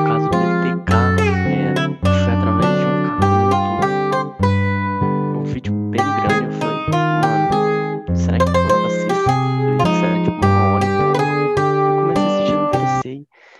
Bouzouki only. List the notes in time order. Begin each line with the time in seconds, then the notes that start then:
Already playing: G4
0.33 F4
0.91 A4
1.18 F#4
1.76 E4
2.05 D4
2.62 D4
3.22 G4
3.51 F4
3.82 G4
4.12 C5
4.43 B4
5.98 G4
6.29 G#4
6.61 D#4
6.92 F4
7.23 G4
7.52 G#4
8.40 C5
8.46 D5
8.54 C5
8.69 C5
9.09 G4
9.29 G#4
9.79 F4
9.85 D#4
10.42 G4
10.81 G4
11.15 B4
11.19 G#4
11.57 G4
12.16 D4
12.73 G4